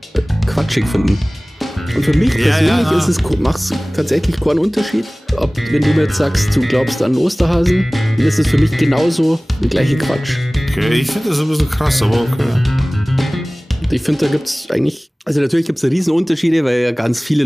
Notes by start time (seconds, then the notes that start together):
0.03 closed hi-hat
0.16 kick
0.29 G#1, closed hi-hat
0.42 kick
0.56 snare
0.69 A#2
0.82 A#1, mid tom
0.95 floor tom
1.07 kick, crash
1.22 kick
1.35 closed hi-hat
1.48 closed hi-hat
1.60 snare, closed hi-hat
1.74 F2, closed hi-hat
1.87 A#2, open hi-hat
2.01 C#3, closed hi-hat
2.13 C3, kick, closed hi-hat
2.27 A#2, kick, closed hi-hat
2.40 G#2, snare, closed hi-hat
2.54 G2, closed hi-hat
2.66 F#2, snare, closed hi-hat
2.80 closed hi-hat
2.93 open hi-hat
3.19 kick, closed hi-hat
3.33 kick, closed hi-hat
3.45 kick, closed hi-hat
3.71 snare, closed hi-hat
3.85 closed hi-hat
3.98 open hi-hat
4.11 snare, closed hi-hat
4.24 kick, closed hi-hat
4.37 kick, closed hi-hat
4.50 closed hi-hat
4.64 closed hi-hat
4.76 snare, closed hi-hat
4.90 snare, closed hi-hat
5.03 snare, open hi-hat
5.16 closed hi-hat
5.29 kick, closed hi-hat
5.43 kick
5.55 A#2, closed hi-hat
5.69 closed hi-hat
5.82 G#2, snare, closed hi-hat
5.95 closed hi-hat
6.09 F#2, open hi-hat
6.22 snare, closed hi-hat
6.35 G#2, kick, closed hi-hat
6.48 kick, snare, closed hi-hat
6.60 A#2, closed hi-hat
6.74 closed hi-hat
6.87 snare, closed hi-hat
7.01 closed hi-hat
7.13 open hi-hat
7.40 kick, closed hi-hat
7.53 kick, closed hi-hat
7.66 B2, kick, closed hi-hat
7.92 A2, snare, closed hi-hat
8.06 closed hi-hat
8.18 G#2, open hi-hat
8.32 closed hi-hat
8.44 A2, kick, closed hi-hat
8.58 kick, closed hi-hat
8.71 B2, snare, closed hi-hat
8.85 closed hi-hat
8.97 snare, closed hi-hat
9.10 snare, closed hi-hat
9.23 open hi-hat
9.37 closed hi-hat
9.50 kick, closed hi-hat
9.63 kick
9.76 D#3, closed hi-hat
9.90 closed hi-hat
10.02 C#3, snare, closed hi-hat
10.15 closed hi-hat
10.28 B2, open hi-hat
10.42 closed hi-hat
10.54 C#3, kick, closed hi-hat
10.68 kick, closed hi-hat
10.81 D#3, snare, closed hi-hat
10.95 closed hi-hat
11.08 snare, closed hi-hat
11.21 snare, closed hi-hat
11.34 snare, open hi-hat
11.60 kick, closed hi-hat
11.73 kick, closed hi-hat
11.86 C3, kick, closed hi-hat
12.01 A2, snare
12.12 A#2, snare, closed hi-hat
12.26 C3, closed hi-hat
12.39 A#2, open hi-hat
12.52 B2, closed hi-hat
12.65 C3, kick, closed hi-hat
12.79 F2, kick, snare, closed hi-hat
12.91 G#2, closed hi-hat
13.06 C3, closed hi-hat
13.18 D3, snare, closed hi-hat
13.32 F3, closed hi-hat
13.45 open hi-hat
13.59 closed hi-hat
13.71 kick, closed hi-hat
13.84 kick
13.97 closed hi-hat
14.11 snare, closed hi-hat
14.23 snare, closed hi-hat
14.37 closed hi-hat
14.50 open hi-hat
14.62 closed hi-hat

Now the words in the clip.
quatschig finden. Und für mich Ja, persönlich ja, ist es macht's tatsächlich keinen Unterschied, ob wenn du mir jetzt sagst, du glaubst an Osterhasen, dann ist es für mich genauso der gleiche Quatsch. Okay, ich finde das ein bisschen krass, aber okay. Ich finde, da gibt's eigentlich, also natürlich gibt's da riesen Unterschiede, weil ja ganz viele